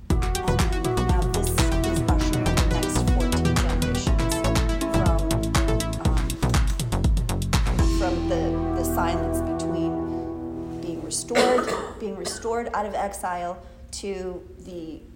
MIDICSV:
0, 0, Header, 1, 8, 480
1, 0, Start_track
1, 0, Key_signature, 1, "minor"
1, 0, Tempo, 495868
1, 100, Time_signature, 4, 2, 24, 8
1, 13066, End_track
2, 0, Start_track
2, 0, Title_t, "Synth pluck"
2, 0, Program_c, 0, 84
2, 99, Note_on_c, 0, 64, 85
2, 183, Note_off_c, 0, 64, 0
2, 221, Note_on_c, 0, 66, 99
2, 253, Note_off_c, 0, 66, 0
2, 339, Note_on_c, 0, 67, 102
2, 422, Note_off_c, 0, 67, 0
2, 462, Note_on_c, 0, 71, 109
2, 494, Note_off_c, 0, 71, 0
2, 579, Note_on_c, 0, 67, 103
2, 635, Note_off_c, 0, 67, 0
2, 702, Note_on_c, 0, 66, 104
2, 755, Note_off_c, 0, 66, 0
2, 819, Note_on_c, 0, 64, 78
2, 875, Note_off_c, 0, 64, 0
2, 941, Note_on_c, 0, 66, 104
2, 995, Note_off_c, 0, 66, 0
2, 1059, Note_on_c, 0, 67, 82
2, 1142, Note_off_c, 0, 67, 0
2, 1539, Note_on_c, 0, 71, 103
2, 1573, Note_off_c, 0, 71, 0
2, 1661, Note_on_c, 0, 67, 101
2, 1715, Note_off_c, 0, 67, 0
2, 1778, Note_on_c, 0, 66, 102
2, 1834, Note_off_c, 0, 66, 0
2, 2142, Note_on_c, 0, 64, 80
2, 2195, Note_off_c, 0, 64, 0
2, 2259, Note_on_c, 0, 66, 74
2, 2343, Note_off_c, 0, 66, 0
2, 2381, Note_on_c, 0, 67, 109
2, 2435, Note_off_c, 0, 67, 0
2, 2621, Note_on_c, 0, 71, 105
2, 2675, Note_off_c, 0, 71, 0
2, 2738, Note_on_c, 0, 67, 107
2, 2822, Note_off_c, 0, 67, 0
2, 2978, Note_on_c, 0, 66, 99
2, 3034, Note_off_c, 0, 66, 0
2, 3101, Note_on_c, 0, 64, 102
2, 3181, Note_off_c, 0, 64, 0
2, 3219, Note_on_c, 0, 66, 80
2, 3302, Note_off_c, 0, 66, 0
2, 3341, Note_on_c, 0, 67, 104
2, 3394, Note_off_c, 0, 67, 0
2, 3698, Note_on_c, 0, 71, 80
2, 3782, Note_off_c, 0, 71, 0
2, 3820, Note_on_c, 0, 67, 81
2, 3853, Note_off_c, 0, 67, 0
2, 3938, Note_on_c, 0, 61, 85
2, 4022, Note_off_c, 0, 61, 0
2, 4061, Note_on_c, 0, 64, 106
2, 4093, Note_off_c, 0, 64, 0
2, 4177, Note_on_c, 0, 69, 99
2, 4262, Note_off_c, 0, 69, 0
2, 4300, Note_on_c, 0, 73, 101
2, 4333, Note_off_c, 0, 73, 0
2, 4417, Note_on_c, 0, 69, 100
2, 4474, Note_off_c, 0, 69, 0
2, 4540, Note_on_c, 0, 64, 102
2, 4594, Note_off_c, 0, 64, 0
2, 4657, Note_on_c, 0, 61, 78
2, 4714, Note_off_c, 0, 61, 0
2, 4779, Note_on_c, 0, 64, 100
2, 4834, Note_off_c, 0, 64, 0
2, 4897, Note_on_c, 0, 69, 82
2, 4982, Note_off_c, 0, 69, 0
2, 5378, Note_on_c, 0, 73, 108
2, 5412, Note_off_c, 0, 73, 0
2, 5500, Note_on_c, 0, 69, 104
2, 5554, Note_off_c, 0, 69, 0
2, 5617, Note_on_c, 0, 64, 103
2, 5674, Note_off_c, 0, 64, 0
2, 7538, Note_on_c, 0, 64, 98
2, 7985, Note_off_c, 0, 64, 0
2, 13066, End_track
3, 0, Start_track
3, 0, Title_t, "Analog synth lead"
3, 0, Program_c, 1, 81
3, 101, Note_on_c, 1, 66, 110
3, 726, Note_off_c, 1, 66, 0
3, 819, Note_on_c, 1, 66, 105
3, 1445, Note_off_c, 1, 66, 0
3, 1539, Note_on_c, 1, 64, 94
3, 1982, Note_off_c, 1, 64, 0
3, 2019, Note_on_c, 1, 63, 103
3, 2885, Note_off_c, 1, 63, 0
3, 2979, Note_on_c, 1, 59, 102
3, 3845, Note_off_c, 1, 59, 0
3, 3938, Note_on_c, 1, 64, 113
3, 4565, Note_off_c, 1, 64, 0
3, 4659, Note_on_c, 1, 64, 103
3, 5285, Note_off_c, 1, 64, 0
3, 5379, Note_on_c, 1, 64, 99
3, 5821, Note_off_c, 1, 64, 0
3, 7539, Note_on_c, 1, 64, 112
3, 11618, Note_off_c, 1, 64, 0
3, 13066, End_track
4, 0, Start_track
4, 0, Title_t, "Synth bell"
4, 0, Program_c, 2, 98
4, 99, Note_on_c, 2, 66, 99
4, 725, Note_off_c, 2, 66, 0
4, 818, Note_on_c, 2, 66, 88
4, 1445, Note_off_c, 2, 66, 0
4, 1538, Note_on_c, 2, 64, 88
4, 1981, Note_off_c, 2, 64, 0
4, 2019, Note_on_c, 2, 63, 96
4, 2885, Note_off_c, 2, 63, 0
4, 3939, Note_on_c, 2, 64, 99
4, 4565, Note_off_c, 2, 64, 0
4, 4659, Note_on_c, 2, 64, 91
4, 5285, Note_off_c, 2, 64, 0
4, 5379, Note_on_c, 2, 64, 89
4, 5822, Note_off_c, 2, 64, 0
4, 7539, Note_on_c, 2, 64, 99
4, 11618, Note_off_c, 2, 64, 0
4, 13066, End_track
5, 0, Start_track
5, 0, Title_t, "Analog synth pad"
5, 0, Program_c, 3, 89
5, 101, Note_on_c, 3, 55, 89
5, 101, Note_on_c, 3, 59, 76
5, 101, Note_on_c, 3, 66, 75
5, 102, Note_on_c, 3, 52, 87
5, 3902, Note_off_c, 3, 55, 0
5, 3902, Note_off_c, 3, 59, 0
5, 3902, Note_off_c, 3, 66, 0
5, 3938, Note_on_c, 3, 61, 93
5, 3939, Note_on_c, 3, 57, 78
5, 5822, Note_off_c, 3, 52, 0
5, 5840, Note_off_c, 3, 57, 0
5, 5840, Note_off_c, 3, 61, 0
5, 7538, Note_on_c, 3, 52, 85
5, 7538, Note_on_c, 3, 67, 95
5, 7539, Note_on_c, 3, 59, 84
5, 7539, Note_on_c, 3, 66, 78
5, 11617, Note_off_c, 3, 52, 0
5, 11617, Note_off_c, 3, 67, 0
5, 11618, Note_off_c, 3, 59, 0
5, 11618, Note_off_c, 3, 66, 0
5, 13066, End_track
6, 0, Start_track
6, 0, Title_t, "Synth drone"
6, 0, Program_c, 4, 95
6, 99, Note_on_c, 4, 40, 77
6, 99, Note_on_c, 4, 47, 80
6, 5908, Note_off_c, 4, 40, 0
6, 5908, Note_off_c, 4, 47, 0
6, 7540, Note_on_c, 4, 40, 74
6, 7541, Note_on_c, 4, 47, 79
6, 11619, Note_off_c, 4, 40, 0
6, 11620, Note_off_c, 4, 47, 0
6, 13066, End_track
7, 0, Start_track
7, 0, Title_t, "Analog synth bass"
7, 0, Program_c, 5, 38
7, 100, Note_on_c, 5, 28, 98
7, 388, Note_off_c, 5, 28, 0
7, 462, Note_on_c, 5, 28, 88
7, 748, Note_off_c, 5, 28, 0
7, 942, Note_on_c, 5, 35, 82
7, 1228, Note_off_c, 5, 35, 0
7, 1299, Note_on_c, 5, 28, 108
7, 1588, Note_off_c, 5, 28, 0
7, 1662, Note_on_c, 5, 28, 96
7, 1948, Note_off_c, 5, 28, 0
7, 2019, Note_on_c, 5, 28, 97
7, 2308, Note_off_c, 5, 28, 0
7, 2381, Note_on_c, 5, 28, 102
7, 2668, Note_off_c, 5, 28, 0
7, 2861, Note_on_c, 5, 35, 101
7, 3148, Note_off_c, 5, 35, 0
7, 3219, Note_on_c, 5, 40, 104
7, 3508, Note_off_c, 5, 40, 0
7, 3581, Note_on_c, 5, 28, 99
7, 3868, Note_off_c, 5, 28, 0
7, 3938, Note_on_c, 5, 33, 103
7, 4227, Note_off_c, 5, 33, 0
7, 4301, Note_on_c, 5, 33, 94
7, 4588, Note_off_c, 5, 33, 0
7, 4781, Note_on_c, 5, 31, 85
7, 5068, Note_off_c, 5, 31, 0
7, 5139, Note_on_c, 5, 33, 111
7, 5427, Note_off_c, 5, 33, 0
7, 5500, Note_on_c, 5, 33, 106
7, 5787, Note_off_c, 5, 33, 0
7, 5859, Note_on_c, 5, 35, 97
7, 6148, Note_off_c, 5, 35, 0
7, 6220, Note_on_c, 5, 35, 100
7, 6508, Note_off_c, 5, 35, 0
7, 6702, Note_on_c, 5, 30, 102
7, 6988, Note_off_c, 5, 30, 0
7, 7058, Note_on_c, 5, 30, 103
7, 7347, Note_off_c, 5, 30, 0
7, 7421, Note_on_c, 5, 35, 99
7, 7534, Note_off_c, 5, 35, 0
7, 7539, Note_on_c, 5, 28, 99
7, 9181, Note_off_c, 5, 28, 0
7, 13066, End_track
8, 0, Start_track
8, 0, Title_t, "Drums"
8, 99, Note_on_c, 9, 42, 73
8, 99, Note_on_c, 9, 45, 92
8, 100, Note_on_c, 9, 36, 125
8, 196, Note_off_c, 9, 42, 0
8, 196, Note_off_c, 9, 45, 0
8, 197, Note_off_c, 9, 36, 0
8, 222, Note_on_c, 9, 39, 38
8, 222, Note_on_c, 9, 42, 48
8, 319, Note_off_c, 9, 39, 0
8, 319, Note_off_c, 9, 42, 0
8, 339, Note_on_c, 9, 42, 111
8, 436, Note_off_c, 9, 42, 0
8, 462, Note_on_c, 9, 42, 47
8, 462, Note_on_c, 9, 45, 86
8, 559, Note_off_c, 9, 42, 0
8, 559, Note_off_c, 9, 45, 0
8, 579, Note_on_c, 9, 39, 127
8, 579, Note_on_c, 9, 42, 70
8, 580, Note_on_c, 9, 36, 120
8, 676, Note_off_c, 9, 36, 0
8, 676, Note_off_c, 9, 39, 0
8, 676, Note_off_c, 9, 42, 0
8, 702, Note_on_c, 9, 42, 45
8, 798, Note_off_c, 9, 42, 0
8, 818, Note_on_c, 9, 42, 96
8, 818, Note_on_c, 9, 45, 91
8, 915, Note_off_c, 9, 42, 0
8, 915, Note_off_c, 9, 45, 0
8, 941, Note_on_c, 9, 42, 47
8, 1038, Note_off_c, 9, 42, 0
8, 1059, Note_on_c, 9, 36, 119
8, 1059, Note_on_c, 9, 42, 70
8, 1156, Note_off_c, 9, 36, 0
8, 1156, Note_off_c, 9, 42, 0
8, 1182, Note_on_c, 9, 42, 45
8, 1182, Note_on_c, 9, 45, 87
8, 1278, Note_off_c, 9, 42, 0
8, 1278, Note_off_c, 9, 45, 0
8, 1298, Note_on_c, 9, 42, 99
8, 1395, Note_off_c, 9, 42, 0
8, 1421, Note_on_c, 9, 42, 48
8, 1518, Note_off_c, 9, 42, 0
8, 1538, Note_on_c, 9, 39, 121
8, 1538, Note_on_c, 9, 42, 69
8, 1538, Note_on_c, 9, 45, 90
8, 1539, Note_on_c, 9, 36, 116
8, 1635, Note_off_c, 9, 39, 0
8, 1635, Note_off_c, 9, 42, 0
8, 1635, Note_off_c, 9, 45, 0
8, 1636, Note_off_c, 9, 36, 0
8, 1661, Note_on_c, 9, 42, 45
8, 1758, Note_off_c, 9, 42, 0
8, 1778, Note_on_c, 9, 42, 93
8, 1875, Note_off_c, 9, 42, 0
8, 1901, Note_on_c, 9, 42, 48
8, 1901, Note_on_c, 9, 45, 91
8, 1998, Note_off_c, 9, 42, 0
8, 1998, Note_off_c, 9, 45, 0
8, 2018, Note_on_c, 9, 42, 69
8, 2019, Note_on_c, 9, 36, 125
8, 2115, Note_off_c, 9, 42, 0
8, 2116, Note_off_c, 9, 36, 0
8, 2141, Note_on_c, 9, 39, 40
8, 2141, Note_on_c, 9, 42, 46
8, 2238, Note_off_c, 9, 39, 0
8, 2238, Note_off_c, 9, 42, 0
8, 2258, Note_on_c, 9, 42, 114
8, 2258, Note_on_c, 9, 45, 93
8, 2355, Note_off_c, 9, 42, 0
8, 2355, Note_off_c, 9, 45, 0
8, 2381, Note_on_c, 9, 42, 46
8, 2478, Note_off_c, 9, 42, 0
8, 2498, Note_on_c, 9, 39, 123
8, 2498, Note_on_c, 9, 42, 68
8, 2499, Note_on_c, 9, 36, 127
8, 2594, Note_off_c, 9, 39, 0
8, 2594, Note_off_c, 9, 42, 0
8, 2596, Note_off_c, 9, 36, 0
8, 2620, Note_on_c, 9, 42, 45
8, 2620, Note_on_c, 9, 45, 86
8, 2717, Note_off_c, 9, 42, 0
8, 2717, Note_off_c, 9, 45, 0
8, 2738, Note_on_c, 9, 42, 98
8, 2834, Note_off_c, 9, 42, 0
8, 2861, Note_on_c, 9, 42, 46
8, 2958, Note_off_c, 9, 42, 0
8, 2977, Note_on_c, 9, 42, 67
8, 2977, Note_on_c, 9, 45, 93
8, 2979, Note_on_c, 9, 36, 122
8, 3074, Note_off_c, 9, 42, 0
8, 3074, Note_off_c, 9, 45, 0
8, 3076, Note_off_c, 9, 36, 0
8, 3100, Note_on_c, 9, 42, 46
8, 3197, Note_off_c, 9, 42, 0
8, 3217, Note_on_c, 9, 42, 102
8, 3314, Note_off_c, 9, 42, 0
8, 3340, Note_on_c, 9, 42, 48
8, 3340, Note_on_c, 9, 45, 90
8, 3437, Note_off_c, 9, 42, 0
8, 3437, Note_off_c, 9, 45, 0
8, 3458, Note_on_c, 9, 39, 126
8, 3458, Note_on_c, 9, 42, 66
8, 3459, Note_on_c, 9, 36, 124
8, 3554, Note_off_c, 9, 39, 0
8, 3554, Note_off_c, 9, 42, 0
8, 3556, Note_off_c, 9, 36, 0
8, 3581, Note_on_c, 9, 39, 39
8, 3581, Note_on_c, 9, 42, 45
8, 3678, Note_off_c, 9, 39, 0
8, 3678, Note_off_c, 9, 42, 0
8, 3698, Note_on_c, 9, 42, 100
8, 3698, Note_on_c, 9, 45, 90
8, 3795, Note_off_c, 9, 42, 0
8, 3795, Note_off_c, 9, 45, 0
8, 3821, Note_on_c, 9, 42, 45
8, 3918, Note_off_c, 9, 42, 0
8, 3938, Note_on_c, 9, 42, 69
8, 3939, Note_on_c, 9, 36, 126
8, 4035, Note_off_c, 9, 36, 0
8, 4035, Note_off_c, 9, 42, 0
8, 4061, Note_on_c, 9, 39, 39
8, 4061, Note_on_c, 9, 42, 43
8, 4061, Note_on_c, 9, 45, 97
8, 4158, Note_off_c, 9, 39, 0
8, 4158, Note_off_c, 9, 42, 0
8, 4158, Note_off_c, 9, 45, 0
8, 4178, Note_on_c, 9, 42, 118
8, 4275, Note_off_c, 9, 42, 0
8, 4301, Note_on_c, 9, 42, 44
8, 4398, Note_off_c, 9, 42, 0
8, 4418, Note_on_c, 9, 39, 117
8, 4418, Note_on_c, 9, 42, 64
8, 4418, Note_on_c, 9, 45, 91
8, 4419, Note_on_c, 9, 36, 127
8, 4515, Note_off_c, 9, 39, 0
8, 4515, Note_off_c, 9, 42, 0
8, 4515, Note_off_c, 9, 45, 0
8, 4516, Note_off_c, 9, 36, 0
8, 4541, Note_on_c, 9, 42, 42
8, 4638, Note_off_c, 9, 42, 0
8, 4658, Note_on_c, 9, 42, 100
8, 4754, Note_off_c, 9, 42, 0
8, 4780, Note_on_c, 9, 42, 46
8, 4780, Note_on_c, 9, 45, 89
8, 4877, Note_off_c, 9, 42, 0
8, 4877, Note_off_c, 9, 45, 0
8, 4898, Note_on_c, 9, 42, 69
8, 4899, Note_on_c, 9, 36, 127
8, 4995, Note_off_c, 9, 42, 0
8, 4996, Note_off_c, 9, 36, 0
8, 5020, Note_on_c, 9, 42, 44
8, 5117, Note_off_c, 9, 42, 0
8, 5137, Note_on_c, 9, 42, 108
8, 5137, Note_on_c, 9, 45, 93
8, 5234, Note_off_c, 9, 42, 0
8, 5234, Note_off_c, 9, 45, 0
8, 5260, Note_on_c, 9, 42, 48
8, 5357, Note_off_c, 9, 42, 0
8, 5377, Note_on_c, 9, 39, 123
8, 5377, Note_on_c, 9, 42, 63
8, 5379, Note_on_c, 9, 36, 127
8, 5474, Note_off_c, 9, 39, 0
8, 5474, Note_off_c, 9, 42, 0
8, 5476, Note_off_c, 9, 36, 0
8, 5500, Note_on_c, 9, 42, 45
8, 5500, Note_on_c, 9, 45, 90
8, 5597, Note_off_c, 9, 42, 0
8, 5597, Note_off_c, 9, 45, 0
8, 5617, Note_on_c, 9, 42, 101
8, 5714, Note_off_c, 9, 42, 0
8, 5740, Note_on_c, 9, 42, 42
8, 5837, Note_off_c, 9, 42, 0
8, 5857, Note_on_c, 9, 42, 69
8, 5857, Note_on_c, 9, 45, 97
8, 5859, Note_on_c, 9, 36, 125
8, 5954, Note_off_c, 9, 42, 0
8, 5954, Note_off_c, 9, 45, 0
8, 5956, Note_off_c, 9, 36, 0
8, 5980, Note_on_c, 9, 39, 36
8, 5980, Note_on_c, 9, 42, 44
8, 6077, Note_off_c, 9, 39, 0
8, 6077, Note_off_c, 9, 42, 0
8, 6097, Note_on_c, 9, 42, 117
8, 6194, Note_off_c, 9, 42, 0
8, 6220, Note_on_c, 9, 42, 44
8, 6220, Note_on_c, 9, 45, 92
8, 6317, Note_off_c, 9, 42, 0
8, 6317, Note_off_c, 9, 45, 0
8, 6338, Note_on_c, 9, 39, 113
8, 6338, Note_on_c, 9, 42, 68
8, 6339, Note_on_c, 9, 36, 127
8, 6435, Note_off_c, 9, 39, 0
8, 6435, Note_off_c, 9, 42, 0
8, 6436, Note_off_c, 9, 36, 0
8, 6461, Note_on_c, 9, 42, 41
8, 6558, Note_off_c, 9, 42, 0
8, 6578, Note_on_c, 9, 42, 97
8, 6578, Note_on_c, 9, 45, 97
8, 6675, Note_off_c, 9, 42, 0
8, 6675, Note_off_c, 9, 45, 0
8, 6700, Note_on_c, 9, 42, 44
8, 6797, Note_off_c, 9, 42, 0
8, 6818, Note_on_c, 9, 42, 64
8, 6819, Note_on_c, 9, 36, 122
8, 6915, Note_off_c, 9, 42, 0
8, 6916, Note_off_c, 9, 36, 0
8, 6941, Note_on_c, 9, 42, 45
8, 6941, Note_on_c, 9, 45, 93
8, 7038, Note_off_c, 9, 42, 0
8, 7038, Note_off_c, 9, 45, 0
8, 7058, Note_on_c, 9, 42, 104
8, 7155, Note_off_c, 9, 42, 0
8, 7181, Note_on_c, 9, 42, 44
8, 7278, Note_off_c, 9, 42, 0
8, 7299, Note_on_c, 9, 36, 127
8, 7299, Note_on_c, 9, 39, 119
8, 7299, Note_on_c, 9, 42, 63
8, 7299, Note_on_c, 9, 45, 96
8, 7395, Note_off_c, 9, 39, 0
8, 7395, Note_off_c, 9, 42, 0
8, 7395, Note_off_c, 9, 45, 0
8, 7396, Note_off_c, 9, 36, 0
8, 7421, Note_on_c, 9, 39, 36
8, 7421, Note_on_c, 9, 42, 43
8, 7518, Note_off_c, 9, 39, 0
8, 7518, Note_off_c, 9, 42, 0
8, 7538, Note_on_c, 9, 49, 91
8, 7540, Note_on_c, 9, 36, 115
8, 7635, Note_off_c, 9, 49, 0
8, 7636, Note_off_c, 9, 36, 0
8, 13066, End_track
0, 0, End_of_file